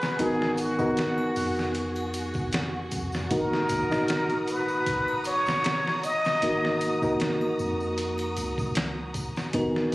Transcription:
Already playing: B3 D#4 F#4 G#4 B4
0.01 snare, tambourine
0.19 G#1 B3 D#4 F#4 G#4 A#4, closed hi-hat, tambourine
0.42 snare
0.57 F#4, closed hi-hat, tambourine
0.78 B3 D#4 F#4 A#4, kick, tambourine
0.97 snare, closed hi-hat, tambourine
1.18 triangle
1.36 F2, open hi-hat, tambourine
1.56 snare, tambourine
1.74 closed hi-hat, tambourine
1.96 closed hi-hat, triangle
2.14 closed hi-hat, tambourine, triangle
2.34 kick, tambourine
2.52 snare, closed hi-hat, tambourine
2.91 F2, kick, closed hi-hat, tambourine
3.12 snare, tambourine
3.30 G#1 A#3 D#4 F#4 A#4 A#5 D#6, kick, closed hi-hat, tambourine
3.53 snare
3.69 kick, closed hi-hat, tambourine
3.90 A#2 D#4 F#4, snare, tambourine
4.08 snare, closed hi-hat, tambourine
4.30 closed hi-hat
4.48 B4, closed hi-hat, tambourine
4.68 tambourine
4.86 kick, closed hi-hat, tambourine
5.08 triangle
5.24 C#5, closed hi-hat, tambourine, triangle
5.46 D#1, snare, tambourine
5.64 snare, closed hi-hat, tambourine
5.87 snare
6.03 D#5, closed hi-hat, tambourine, triangle
6.25 snare, tambourine
6.42 G#1 A#3 D#4 F#4 A#4, closed hi-hat, tambourine
6.65 snare
6.81 closed hi-hat, tambourine
7.01 A#3 D#4 F#4 A#4, kick, tambourine
7.20 snare, closed hi-hat, tambourine
7.41 triangle
7.59 F2, tambourine
7.80 tambourine
7.98 closed hi-hat, tambourine
8.18 closed hi-hat, triangle
8.37 C#2, closed hi-hat, tambourine, triangle
8.58 kick, tambourine
8.75 snare, closed hi-hat, tambourine
9.14 kick, closed hi-hat, tambourine
9.36 snare, tambourine
9.53 G#1 B3 D#4 F#4 G#4 A#4, kick, closed hi-hat, tambourine
9.76 snare

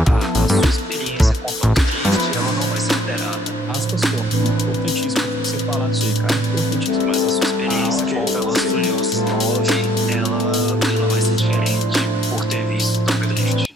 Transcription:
0.06 A1 F3 B3 E4 A4, kick, closed hi-hat
0.21 snare, closed hi-hat
0.35 A1, open hi-hat
0.49 G2 F3 B3 E4 A4, closed hi-hat
0.63 kick, snare, closed hi-hat
0.78 closed hi-hat
0.92 open hi-hat
1.06 closed hi-hat
1.20 A2, kick, closed hi-hat
1.35 closed hi-hat
1.48 open hi-hat
1.63 A1, closed hi-hat
1.76 kick, snare, closed hi-hat
1.91 closed hi-hat
2.04 G2 F3 B3 E4 B4, open hi-hat
2.20 closed hi-hat
2.32 A2 F3 D4 E4 C5, closed hi-hat, crash
2.48 closed hi-hat
2.61 open hi-hat
2.76 closed hi-hat
2.90 snare, closed hi-hat
3.18 open hi-hat
3.33 closed hi-hat
3.46 closed hi-hat
3.74 open hi-hat
3.89 closed hi-hat
4.03 snare, closed hi-hat
4.18 closed hi-hat
4.30 A2 E3 C4 D4 B4, open hi-hat
4.46 closed hi-hat
4.60 closed hi-hat
4.74 closed hi-hat
4.88 open hi-hat
5.03 closed hi-hat
5.16 snare, closed hi-hat
5.44 open hi-hat
5.59 closed hi-hat
5.73 closed hi-hat
6.01 open hi-hat
6.16 closed hi-hat
6.29 snare, closed hi-hat
6.44 closed hi-hat
6.57 open hi-hat
6.72 closed hi-hat
6.85 G3 C4 E4 A4, closed hi-hat
7.00 closed hi-hat
7.14 open hi-hat
7.29 closed hi-hat
7.42 snare, closed hi-hat
7.70 open hi-hat
7.85 closed hi-hat
7.99 closed hi-hat
8.27 open hi-hat
8.42 closed hi-hat
8.55 snare, closed hi-hat
8.70 closed hi-hat
8.84 open hi-hat
8.98 closed hi-hat
9.11 A2 G3 B3 E4 F4 A4, closed hi-hat
9.27 snare, closed hi-hat
9.40 open hi-hat
9.55 closed hi-hat
9.69 snare, closed hi-hat
9.84 closed hi-hat
9.97 open hi-hat
10.12 closed hi-hat
10.25 closed hi-hat
10.40 closed hi-hat
10.54 open hi-hat
10.68 closed hi-hat
10.82 snare, closed hi-hat
10.96 closed hi-hat
11.10 open hi-hat
11.25 closed hi-hat
11.38 A2 F3 D4 E4 C5, closed hi-hat
11.53 closed hi-hat
11.66 open hi-hat
11.81 closed hi-hat
11.95 snare, closed hi-hat
12.23 open hi-hat
12.38 closed hi-hat
12.51 closed hi-hat
12.80 open hi-hat
12.95 closed hi-hat
13.08 snare, closed hi-hat
13.23 closed hi-hat
13.36 A2 E3 C4 D4 B4, open hi-hat
13.52 closed hi-hat

